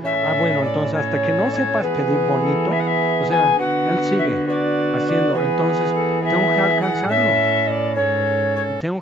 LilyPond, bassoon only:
\new Staff \with { instrumentName = "Bassoon" } { \time 6/8 \key a \major \tempo 4. = 68 cis'4. cis'4. | b4. b4. | b4. b4. | b4. b4 r8 |
cis'4. cis'4. | }